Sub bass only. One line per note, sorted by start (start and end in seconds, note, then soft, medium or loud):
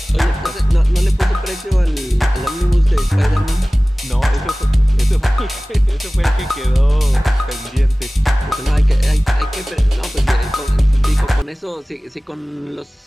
0.09 0.17 G1 medium
0.34 0.42 G1 medium
0.59 1.15 G1 medium
1.72 1.81 G1 loud
2.11 2.18 G1 medium
2.36 2.43 G1 medium
2.61 2.97 G1 medium
2.98 3.07 D1 loud
3.11 3.42 G2 medium
3.48 3.66 F1 medium
3.73 3.83 G1 loud
4.12 4.20 G1 medium
4.37 4.45 G1 medium
4.63 5.19 G1 medium
5.75 5.84 G1 loud
6.14 6.22 G1 medium
6.39 6.47 G1 medium
6.64 7.20 G1 medium
7.77 7.86 G1 loud
8.16 8.23 G1 medium
8.41 8.49 G1 medium
8.66 9.22 G1 medium
9.78 9.88 G1 loud
10.17 10.25 G1 medium
10.43 10.50 G1 medium
10.68 11.24 G1 medium